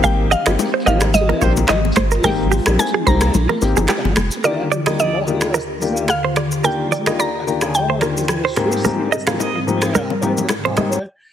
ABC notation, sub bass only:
X:1
M:4/4
L:1/16
Q:"Swing 16ths" 1/4=109
K:Eb
V:1 name="Sub bass" clef=bass
A,,,3 G,,, z2 A,,,4 B,,,2 A,,,2 G,,,2 | A,,,3 B,,, z2 C,,2 B,,, z A,,, G,,, z G,,, F,,, z | z16 | z16 |
z16 |]